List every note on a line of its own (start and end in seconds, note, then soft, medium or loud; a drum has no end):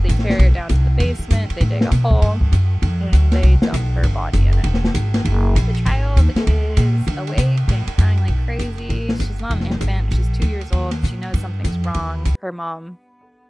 0.09 0.38 A1 medium
0.09 kick soft
0.09 hi-hat pedal soft
0.09 ride medium
0.19 snare soft
0.30 snare soft
0.39 0.57 B1 medium
0.39 kick soft
0.39 ride medium
0.58 muted upright bass stroke soft
0.69 0.99 C2 medium
0.69 kick soft
0.69 hi-hat pedal medium
0.69 ride medium
1.00 1.18 E2 medium
1.00 kick soft
1.00 ride medium
1.19 muted upright bass stroke soft
1.30 1.48 G2 medium
1.30 kick soft
1.30 hi-hat pedal medium
1.30 ride medium
1.50 muted upright bass stroke soft
1.50 ride soft
1.61 1.90 A2 medium
1.61 kick soft
1.61 ride medium
1.81 snare soft
1.91 2.21 B2 medium
1.91 kick soft
1.91 hi-hat pedal medium
1.91 ride medium
2.11 kick medium
2.22 2.51 G2 medium
2.22 kick soft
2.22 ride medium
2.41 kick soft
2.52 2.81 F#2 medium
2.52 kick soft
2.52 hi-hat pedal medium
2.52 ride medium
2.82 3.11 F2 medium
2.82 kick soft
2.82 ride medium
3.13 3.42 D2 medium
3.13 kick soft
3.13 hi-hat pedal medium
3.13 ride medium
3.32 snare soft
3.32 ride soft
3.43 3.60 C2 medium
3.43 kick soft
3.43 ride medium
3.62 muted upright bass stroke soft
3.62 snare medium
3.72 4.02 B1 medium
3.72 kick soft
3.72 hi-hat pedal medium
3.72 ride medium
4.03 4.33 G1 medium
4.03 kick soft
4.03 ride medium
4.33 4.63 F#1 medium
4.33 kick soft
4.33 hi-hat pedal soft
4.33 ride medium
4.53 ride soft
4.64 4.93 E1 medium
4.64 kick soft
4.64 ride medium
4.74 snare soft
4.85 snare soft
4.94 5.24 G#1 medium
4.94 kick soft
4.94 hi-hat pedal medium
4.94 ride medium
5.14 snare soft
5.14 ride soft
5.25 5.54 F#1 medium
5.25 kick soft
5.25 ride medium
5.55 5.84 A#1 medium
5.55 kick soft
5.55 hi-hat pedal medium
5.55 ride medium
5.74 ride soft
5.86 6.15 G#1 medium
5.86 kick soft
5.86 ride medium
6.17 6.34 D#2 medium
6.17 kick soft
6.17 hi-hat pedal soft
6.17 ride medium
6.35 muted upright bass stroke soft
6.35 snare soft
6.35 ride soft
6.47 6.76 D2 medium
6.47 kick soft
6.47 ride medium
6.77 7.06 A#2 medium
6.77 kick soft
6.77 hi-hat pedal medium
6.77 ride medium
7.07 7.36 D3 medium
7.07 kick soft
7.07 ride medium
7.27 ride soft
7.38 7.67 C3 medium
7.38 kick soft
7.38 hi-hat pedal medium
7.38 ride medium
7.57 ride soft
7.68 7.85 A2 medium
7.68 kick soft
7.68 ride medium
7.87 muted upright bass stroke soft
7.87 ride medium
7.98 8.28 F#2 medium
7.98 kick soft
7.98 hi-hat pedal medium
7.98 ride medium
8.17 ride soft
8.28 8.58 B1 medium
8.28 kick soft
8.28 ride soft
8.59 8.88 F#1 medium
8.59 kick soft
8.59 hi-hat pedal soft
8.59 ride soft
8.78 ride soft
8.89 9.19 A1 medium
8.89 kick soft
8.89 ride soft
9.09 snare soft
9.19 9.49 G1 medium
9.19 kick soft
9.19 hi-hat pedal soft
9.19 ride soft
9.39 ride soft
9.50 9.80 F1 medium
9.50 kick soft
9.50 ride soft
9.60 snare soft
9.71 snare soft
9.81 10.11 G#1 medium
9.81 kick soft
9.81 hi-hat pedal medium
9.81 ride soft
10.11 10.41 A#1 medium
10.11 kick soft
10.11 ride soft
10.41 10.72 D2 medium
10.41 kick soft
10.41 hi-hat pedal soft
10.41 ride medium
10.61 ride soft
10.72 11.02 D#2 medium
10.72 kick soft
10.72 ride medium
10.91 snare soft
10.91 ride medium
11.03 11.33 A#2 medium
11.03 kick soft
11.03 hi-hat pedal soft
11.23 ride soft
11.34 11.64 G2 medium
11.34 kick soft
11.34 ride soft
11.64 11.94 F2 medium
11.64 kick soft
11.64 hi-hat pedal soft
11.64 ride soft
11.84 ride soft
11.94 12.25 D#2 medium
11.94 kick soft
11.94 ride soft
12.25 12.35 C#2 medium
12.25 kick soft
12.25 hi-hat pedal soft
12.25 ride medium